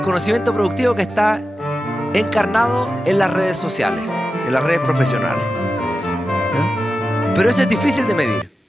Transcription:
0.04 lute G2, cello G2, trumpet G4
0.30 lute A#3 D4 G4
1.09 lute A#3 D4 G4
1.59 cello D3, lute D3, trumpet A4
1.85 lute A#2 A3 D4 F4, cello A#2
1.98 trumpet A#4
2.09 lute G2, cello G2, trumpet A4
2.36 cello F2, lute F2, trumpet G4
2.60 lute A2 A3 D4 F4, cello A2
2.85 lute C3, cello C3, trumpet F4
3.09 cello D3, lute D3, trumpet E4
3.34 lute F3 A3 C#4 G4, cello F3
3.57 lute G3, cello G3, trumpet F4
3.83 lute A3, cello A3, trumpet G4
4.08 lute F3 A3 C#4 G4, cello F3, trumpet A#4
4.32 lute E3, cello E3, trumpet A4
4.57 lute D3, cello D3, trumpet D5
4.81 lute C3 A3 D4 F4, cello C3
4.94 trumpet E5
5.06 lute A#2, cello A#2, trumpet D5
5.30 lute A2, cello A2, trumpet C5
5.54 lute G2 A3 D4 F4, cello G2
5.78 lute E2, cello E2, trumpet A#4
6.03 lute F2, cello F2, trumpet A4
6.27 lute G2 A3 D4 F4, cello G2, trumpet C5
6.52 lute A2, cello A2, trumpet A#4
6.76 lute A#2, cello A#2, trumpet A4
7.01 lute A2 A3 D4 F4, cello A2
7.24 cello G2, lute G2, trumpet E5
7.50 cello F#2, trumpet D5
7.73 lute G2 C4 D4 A4, cello G2, trumpet A#4
7.98 lute A#2, cello A#2, trumpet C5
8.23 lute A2, cello A2, trumpet D5

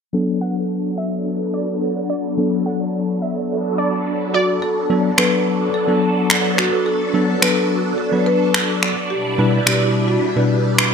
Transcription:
0.13 tine electric piano F#3 B3 D4 A4, string machine F#3 B3 D4 A4
0.41 synth pluck F#5
0.98 synth pluck E5
1.54 synth pluck D5
2.10 synth pluck D5
2.37 tine electric piano F#3 B3 D4 A4
2.66 synth pluck F#5
3.22 synth pluck E5
3.78 synth pluck D5
4.34 marimba F#4, synth pluck D5
4.62 string machine F#3 B3 D4 A4, marimba A4
4.90 tine electric piano F#3 B3 D4 A4
5.18 tine electric piano F#3 B3 D4 A4, marimba B4, finger snap
5.74 marimba A4
5.88 tine electric piano F#3 B3 D4 A4
6.30 finger snap
6.58 marimba F#4, finger snap
6.86 marimba A4
7.14 tine electric piano F#3 B3 D4 A4
7.42 tine electric piano F#3 B3 D4 A4, marimba B4, finger snap
7.98 marimba A4
8.12 tine electric piano F#3 B3 D4 B4
8.26 marimba B4
8.54 finger snap
8.83 finger snap
9.10 string machine B2 G3 E4 B4, marimba G4
9.38 tine electric piano B2 G3 D4 E4 B4
9.66 tine electric piano B2 G3 D4 E4 D5, marimba G4, finger snap
10.08 marimba F#4
10.36 tine electric piano B2 G3 D4 E4 B4
10.78 finger snap

